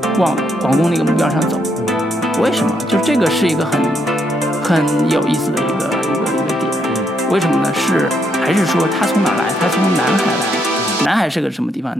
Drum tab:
HH |xxoxxxooxxoxxxox|xxoxxxoxxxoxxxox|xxoxxxooxxoxxxox|xxoxxxoxxxoxxxox|

HH |xxoxxxooxxoxxxox|xxoxxxoxxxoxxxox|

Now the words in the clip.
往皇宫那个目标上走，嗯为什么？就是这个是一个很很有意思的一个一个一个点。嗯为什么呢？是还是说他从哪儿来？他从南海来。南海是个什么地方？